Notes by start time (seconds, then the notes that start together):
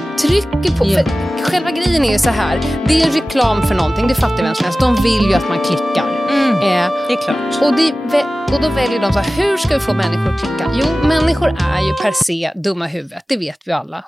Already playing: A#3 C4 D4 E4 G4 A#4
0.29 muted fingered electric bass stroke, muted clean electric guitar stroke, kick, closed hi-hat
0.53 D2 D4
0.67 E2, kick, closed hi-hat
1.06 F2 A#3 C4 D4 E4 A4, kick, closed hi-hat
1.45 muted clean electric guitar stroke, snare, closed hi-hat
1.84 G1 A#3, kick, closed hi-hat
2.08 C4
2.23 F1 A3 C4 E4 F4 G4, kick, closed hi-hat
2.62 D4, closed hi-hat
2.86 A3 C4 E4 F4 A4, kick, snare
3.00 E4, snare, closed hi-hat
3.05 G4
3.26 muted fingered electric bass stroke
3.41 G1 A4, muted clean electric guitar stroke, closed hi-hat
3.63 D4, kick
3.79 A1, kick, closed hi-hat
4.04 C4
4.18 A#1, muted clean electric guitar stroke, kick, closed hi-hat
4.22 A4
4.41 A3
4.58 C5, muted clean electric guitar stroke, snare, closed hi-hat
4.79 kick
4.97 A1 C4, closed hi-hat
5.20 A3 D5
5.34 A#3 C4 D4 F4 G#4
5.43 A4
5.96 A#3 C4 D4 F4 C5
7.29 A#3 C4 D4 F4 G4
7.72 G4
8.10 F4
8.48 A1 G3 A3 C4 E4 G4, kick, closed hi-hat
8.86 E4, closed hi-hat
9.09 A#1, kick
9.24 D4, snare, closed hi-hat
9.64 A1 G4, muted clean electric guitar stroke, kick, closed hi-hat
9.88 A2 C4
10.03 E4, closed hi-hat
10.26 kick
10.43 E3 G3 C4 E4 G4 A#4, muted clean electric guitar stroke, muted fingered electric bass stroke, closed hi-hat
10.66 A1 E4
10.81 A1 G3 B3 C#4 E4 F#4 B4, snare, closed hi-hat
11.03 B1 G4, kick
11.20 C#2, muted clean electric guitar stroke, kick, closed hi-hat
11.44 E4
11.59 D2 C5, kick, closed hi-hat
11.97 F#4, closed hi-hat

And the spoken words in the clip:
trycker på... Ja. Själva grejen är ju så här, det är en reklam för någonting, det fattar vem som helst. De vill ju att man klickar. Mm. Eh, Det är klart. och, det, och då väljer de så här, hur ska vi få människor att klicka? Jo, människor är ju per se dumma huvudet, det vet vi alla.